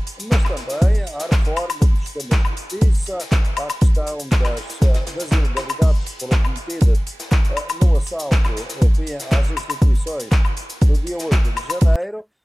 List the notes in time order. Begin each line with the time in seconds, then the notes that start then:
0.07 open hi-hat, ride
0.20 closed hi-hat, cabasa
0.32 kick, snare, clap, closed hi-hat, ride, cabasa
0.44 snare, clap, cabasa, high woodblock
0.57 snare, open hi-hat, ride
0.69 snare, closed hi-hat, cabasa
0.82 kick, closed hi-hat, ride, cabasa
0.95 closed hi-hat, cabasa
1.07 open hi-hat, ride
1.20 snare, closed hi-hat, cabasa
1.31 kick, snare, clap, closed hi-hat, ride, cabasa
1.45 closed hi-hat, cabasa
1.56 open hi-hat, ride, high woodblock
1.70 closed hi-hat, cabasa, high woodblock
1.82 kick, closed hi-hat, ride, cabasa
1.95 cabasa
2.06 open hi-hat, ride
2.20 closed hi-hat, cabasa
2.31 kick, snare, clap, closed hi-hat, ride, cabasa
2.45 cabasa, high woodblock
2.57 open hi-hat, ride
2.70 closed hi-hat, cabasa
2.81 kick, closed hi-hat, ride, cabasa
2.95 closed hi-hat, cabasa
3.06 open hi-hat, ride
3.20 snare, closed hi-hat, cabasa
3.32 kick, snare, clap, closed hi-hat, ride, cabasa
3.45 closed hi-hat, cabasa
3.57 open hi-hat, ride, high woodblock
3.69 closed hi-hat, cabasa, high woodblock
3.81 kick, closed hi-hat, ride, cabasa
3.95 closed hi-hat, ride, cabasa
4.07 open hi-hat, ride
4.20 closed hi-hat, cabasa
4.31 kick, snare, clap, closed hi-hat, ride, cabasa
4.44 snare, clap, closed hi-hat, cabasa, high woodblock
4.56 snare, open hi-hat, ride
4.70 snare, closed hi-hat, cabasa
4.82 kick, snare, closed hi-hat, ride, cabasa
4.94 snare, closed hi-hat, ride, cabasa
5.07 snare, open hi-hat, ride
5.20 snare, closed hi-hat, cabasa
5.31 kick, snare, clap, closed hi-hat, ride, cabasa
5.45 closed hi-hat, cabasa
5.56 snare, open hi-hat, ride, high woodblock
5.69 closed hi-hat, cabasa, high woodblock
5.82 kick, closed hi-hat, crash, ride, cabasa
5.95 cabasa
6.06 open hi-hat, ride
6.20 closed hi-hat, cabasa
6.31 kick, snare, clap, closed hi-hat, ride, cabasa
6.45 cabasa, high woodblock
6.56 open hi-hat, ride
6.70 closed hi-hat, cabasa
6.81 kick, closed hi-hat, ride, cabasa
6.95 closed hi-hat, cabasa
7.07 open hi-hat, ride
7.20 snare, closed hi-hat, cabasa
7.31 kick, snare, clap, closed hi-hat, ride, cabasa
7.45 closed hi-hat, cabasa
7.57 open hi-hat, ride, high woodblock
7.69 closed hi-hat, cabasa, high woodblock
7.81 kick, closed hi-hat, ride, cabasa
7.95 ride, cabasa
8.07 open hi-hat, ride
8.19 closed hi-hat, cabasa
8.32 kick, snare, clap, closed hi-hat, ride, cabasa
8.44 snare, clap, cabasa, high woodblock
8.57 snare, open hi-hat, ride
8.69 snare, closed hi-hat, cabasa
8.82 kick, closed hi-hat, ride, cabasa
8.94 closed hi-hat, cabasa
9.07 open hi-hat, ride
9.20 snare, closed hi-hat, cabasa
9.31 kick, snare, clap, closed hi-hat, ride, cabasa
9.44 closed hi-hat, cabasa
9.57 open hi-hat, ride, high woodblock
9.70 closed hi-hat, cabasa, high woodblock
9.82 kick, closed hi-hat, ride, cabasa
9.95 cabasa
10.07 open hi-hat, ride
10.20 closed hi-hat, cabasa
10.31 kick, snare, clap, closed hi-hat, ride, cabasa
10.45 cabasa, high woodblock
10.57 open hi-hat, ride
10.70 closed hi-hat, cabasa
10.81 kick, closed hi-hat, ride, cabasa
10.94 closed hi-hat, cabasa
11.07 open hi-hat, ride
11.19 snare, closed hi-hat, cabasa
11.32 kick, snare, clap, closed hi-hat, ride, cabasa
11.45 closed hi-hat, cabasa
11.57 open hi-hat, ride, high woodblock
11.70 closed hi-hat, cabasa, high woodblock
11.81 kick, closed hi-hat, ride, cabasa